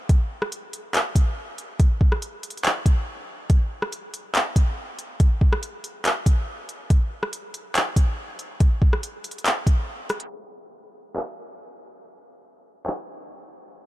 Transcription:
0.09 kick, closed hi-hat
0.42 cross-stick
0.52 closed hi-hat
0.73 closed hi-hat
0.94 clap, closed hi-hat
1.15 kick, closed hi-hat
1.58 closed hi-hat
1.80 kick, closed hi-hat
2.01 kick
2.12 cross-stick
2.22 closed hi-hat
2.43 closed hi-hat
2.50 closed hi-hat
2.57 closed hi-hat
2.64 clap, closed hi-hat
2.86 kick, closed hi-hat
3.50 kick, closed hi-hat
3.82 cross-stick
3.92 closed hi-hat
4.14 closed hi-hat
4.35 clap, closed hi-hat
4.56 kick, closed hi-hat
4.99 closed hi-hat
5.20 kick, closed hi-hat
5.41 kick
5.53 cross-stick
5.63 closed hi-hat
5.84 closed hi-hat
6.05 clap, closed hi-hat
6.26 kick, closed hi-hat
6.69 closed hi-hat
6.90 kick, closed hi-hat
7.23 cross-stick
7.33 closed hi-hat
7.54 closed hi-hat
7.75 clap, closed hi-hat
7.96 kick, closed hi-hat
8.39 closed hi-hat
8.60 kick, closed hi-hat
8.82 kick
8.93 cross-stick
9.03 closed hi-hat
9.24 closed hi-hat
9.31 closed hi-hat
9.38 closed hi-hat
9.45 clap, closed hi-hat
9.67 kick, closed hi-hat
10.09 cross-stick, closed hi-hat
10.20 closed hi-hat
11.16 clap
12.86 clap

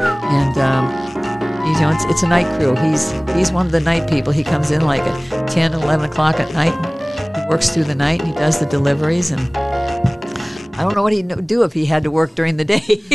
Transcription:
Already playing: A#1
0.05 cowbell, low agogo, long guiro, claves
0.22 F#3 G#3 D4 F4 B5, cowbell, low agogo
0.39 D#2 A#5, cowbell, short guiro
0.56 F#3 G#3 D4 F4 C#6, low agogo, short guiro
0.73 cowbell, low agogo, long guiro, claves
0.81 F#3 G#3 C#4 F4
0.90 low agogo
1.07 cowbell, short guiro
1.15 F#3 G#3 C#4 F4
1.24 A#1, cowbell, low agogo, short guiro, claves
1.41 F#3 G#3 C#4 F4, cowbell, low agogo, long guiro
1.59 B5
1.74 G#1 F#3 G#3 C#4 F4 A#5, cowbell, low timbale, low agogo, short guiro, claves
1.92 C6, low agogo, short guiro
2.00 F#3 G#3 C#4 F4
2.09 cowbell, long guiro
2.25 low agogo, claves
2.34 F#3 A3 C4 D#4
2.43 cowbell, low agogo, short guiro
2.59 G#2, short guiro
2.68 F#3 A3 C4 D#4
2.76 cowbell, low agogo, long guiro, claves
2.93 F#3 A3 C4 D#4, cowbell, low agogo
3.10 C#2, cowbell, short guiro
3.27 F#3 A3 C4 D#4, low agogo, short guiro
3.44 high bongo, high timbale, long guiro, claves
3.61 high bongo, high timbale
3.78 high bongo, short guiro
3.95 G#1 D#3 F3 C4 D#4 D#5, high bongo, high timbale, short guiro, claves
4.12 high bongo, high timbale, long guiro
4.46 F1 F4 C5 C#5 F5, high bongo, low bongo, high timbale, low timbale, short guiro, claves
4.63 high bongo, high timbale, short guiro
4.80 D#4 A4 C5 D#5, high bongo, long guiro
4.97 F4 A4 C5 F5, high bongo, high timbale, claves
5.14 high bongo, short guiro
5.31 C2 D#3 A3 C4 D#4 A4 C5 D#5, high bongo, high timbale, short guiro
5.47 high bongo, high timbale, long guiro, claves
5.65 C2
5.81 A#1 F4 A4 C5 F5, high bongo, low bongo, high timbale, low timbale, short guiro
5.99 high bongo, short guiro
6.16 D#4 D#5, high bongo, high timbale, long guiro, claves
6.33 F4 C5 C#5 F5, high bongo, high timbale
6.50 high bongo, short guiro
6.66 F2 C#3 G#3 C4 C5, high bongo, high timbale, short guiro, claves
6.83 C#5, high bongo, high timbale, long guiro
7.00 D5
7.17 G2 D#5, high bongo, low bongo, high timbale, low timbale, short guiro, claves
7.34 E5, high bongo, high timbale, short guiro
7.51 F3 A3 B3, high bongo, long guiro
7.68 high bongo, high timbale, claves
7.85 high bongo, short guiro
8.02 D2, high bongo, high timbale, short guiro
8.19 F3 A3 B3 G#4 G#5, high bongo, high timbale, long guiro, claves
8.36 F4 B4 D5 F5, low bongo
8.53 F#2 F4 B4 D5 F5, low bongo, high timbale, low timbale, short guiro
8.70 low bongo, short guiro
8.86 F3 G#3 A#3, high bongo, high timbale, long guiro, claves
9.04 high bongo, high timbale
9.21 high bongo, short guiro
9.37 C#2, high bongo, high timbale, short guiro, claves
9.54 G#4 C#5 F5 G#5, high bongo, high timbale, long guiro
9.72 F4 A#4 C#5 F5
9.88 D#2 F4 A#4 C#5 F5, high bongo, low bongo, high timbale, short guiro, claves
10.06 high bongo, high timbale, short guiro
10.22 F#3 G#3 C#4 F4, high bongo, long guiro
10.39 high bongo, high timbale, claves
10.56 high bongo, short guiro
10.73 G#1, high bongo, high timbale, short guiro
10.90 F#3 A#3, high bongo, high timbale, long guiro, claves

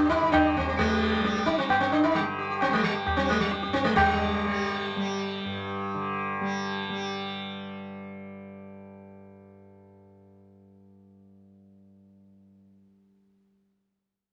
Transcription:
Already playing: G2 D3 G3
0.00 G4
0.09 D#4, tabla ge
0.20 D3 G4
0.32 D4, tabla na, tabla ge
0.45 G4
0.57 C4, tabla ge
0.68 G3 G4
0.79 G#3, tabla tin, tabla ge
0.90 G4
1.02 G4
1.13 G4
1.21 G3 G4, tabla te
1.35 G4, tabla te
1.46 D#4, tabla ke
1.58 C4, tabla te
1.69 G2 B3, tabla na
1.80 C4
1.92 D4, tabla na
2.04 D#4
2.15 G3, tabla na
2.19 D3
2.38 G4
2.50 G4
2.61 C4, tabla na
2.68 G3
2.73 G#3
2.83 G3
2.94 G4
3.06 G4, tabla na, tabla ge
3.17 G3 C4
3.29 G#3, tabla te
3.40 G3
3.51 G4, tabla te
3.62 G4, tabla te
3.68 G2
3.73 C4, tabla ke
3.84 G#3, tabla te
3.96 D3 G3, tabla na, tabla ge
4.46 G3
4.96 G3
5.45 G2
5.94 D3
6.41 G3
6.89 G3

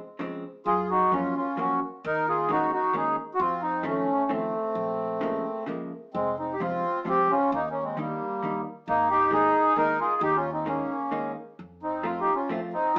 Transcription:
0.19 C#3 F3 G#3 C4
0.66 F#2 F4 G#4
0.90 D#4 F#4
1.12 F3 F#3 A#3 C#4 F4
1.37 C#4 F4
1.57 F3 F#3 A#3 C#4 F#4
2.04 D#2 D#4 A#4
2.28 F4 G#4
2.49 D#3 G#3 A#3 C#4 D#4 F#4
2.72 D#4 F#4
2.93 D#3 G#3 A#3 C#4 D#4 G#4
3.34 F#4
3.39 F2 C4 F4
3.62 C4 D#4
3.83 D#3 F3 A3 C4 C#4
4.29 D#3 F3 A3 C4
4.75 A#1
5.21 C#3 F3 G#3 A#3
5.66 C#3 F3 G#3 A#3
6.14 F1 G#3 C4
6.38 C4 D#4
6.53 G4
6.60 F3 G3 G#3 C4 F4
7.05 F3 G3 G#3 C4
7.09 G4
7.31 C#4 F4
7.52 D#2 A#3 D#4
7.70 A#3 C#4
7.83 G#3 C4
7.97 D#3 G3 A#3 D#4
8.42 D#3 G3 A#3 D#4
8.88 G#1 A#3 D#4
9.10 D#4 G4
9.31 D#3 G#3 A#3 D#4 G#4
9.76 D#3 G#3 A#3 D#4 A#4
10.00 F4 G#4
10.21 D#2 D#4 G4
10.36 C#4 F4
10.53 C4 D#4
10.66 D#3 G#3 A#3 C#4 D#4
11.11 D#3 G#3 A#3 D#4
11.59 F2
11.83 C4 D#4
12.03 F3 A3 C4 F4
12.20 D#4 G4
12.35 C#4 F4
12.49 F3 A3 C4 F4
12.73 C4 D#4
12.94 C4

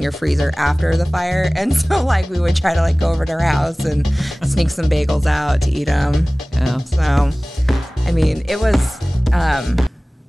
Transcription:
0.01 D#2, closed hi-hat
0.14 closed hi-hat
0.27 D#2, closed hi-hat
0.40 D#2, closed hi-hat
0.52 closed hi-hat
0.66 D#2, closed hi-hat
0.79 D#2, closed hi-hat
0.92 D#2, closed hi-hat
1.05 D#2, closed hi-hat
1.18 closed hi-hat
1.31 D#2, closed hi-hat
1.44 D#2, closed hi-hat
1.57 closed hi-hat
1.70 D#2, closed hi-hat
1.83 D#2, closed hi-hat
1.96 D#2, closed hi-hat
2.09 D#2, closed hi-hat
2.23 closed hi-hat
2.35 D#2, closed hi-hat
2.48 D#2, closed hi-hat
2.61 closed hi-hat
2.74 D#2, closed hi-hat
2.88 D#2, closed hi-hat
3.00 C#2, closed hi-hat
3.13 C#2, closed hi-hat
3.27 closed hi-hat
3.39 C#2, closed hi-hat
3.53 C#2, closed hi-hat
3.66 closed hi-hat
3.79 C#2, closed hi-hat
3.91 C#2, closed hi-hat
4.05 C#2, closed hi-hat
4.18 C#2, closed hi-hat
4.31 closed hi-hat
4.44 C#2, closed hi-hat
4.57 C#2, closed hi-hat
4.70 closed hi-hat
4.83 C#2, closed hi-hat
4.96 C#2, closed hi-hat
5.09 C#2, closed hi-hat
5.22 C#2, closed hi-hat
5.35 closed hi-hat
5.48 C#2, closed hi-hat
5.61 C#2, closed hi-hat
5.75 closed hi-hat
5.87 C#2, closed hi-hat
6.00 C#2, closed hi-hat
6.13 C#2, closed hi-hat
6.26 C#2, closed hi-hat
6.39 closed hi-hat
6.53 C#2, closed hi-hat
6.66 C#2, closed hi-hat
6.79 closed hi-hat
6.92 C#2, closed hi-hat
7.04 C#2, closed hi-hat
7.17 B1, kick, closed hi-hat
7.31 B1, closed hi-hat
7.43 open hi-hat
7.57 B1, closed hi-hat
7.69 B1, kick, snare, clap, closed hi-hat
7.82 closed hi-hat
7.96 B1, open hi-hat
8.09 B1, closed hi-hat
8.22 B1, kick, closed hi-hat
8.35 B1, closed hi-hat
8.48 open hi-hat
8.61 B1, closed hi-hat
8.74 B1, kick, snare, clap, closed hi-hat
8.88 closed hi-hat
9.00 F#1, open hi-hat
9.14 B1, closed hi-hat
9.26 B1, kick, closed hi-hat
9.40 B1, closed hi-hat
9.52 open hi-hat
9.66 B1, closed hi-hat
9.78 B1, kick, snare, clap, closed hi-hat

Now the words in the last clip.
your freezer after the fire, and so like we would try to like go over to her house and sneak some bagels out to eat them. Yeah. So, I mean, it was. Um,